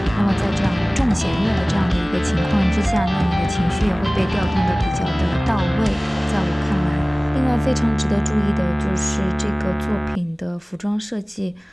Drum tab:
RD |----------------|----------------|----------------|x---------------|
T2 |-----o--------oo|----------------|----------------|----------------|
FT |o--o-o---o-o-o--|o--o-o---o-o-o--|o--o-o---o-o-o--|----------------|
BD |o-------o-------|o-------o-------|o-------o-------|o---------------|

RD |----------------|
T2 |----------------|
FT |----------------|
BD |----------------|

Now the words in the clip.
那么在这样重弦乐的这样的一个情况之下，那你的情绪也会被调动的比较的到位。在我看来，另外非常值得注意的就是这个作品的服装设计，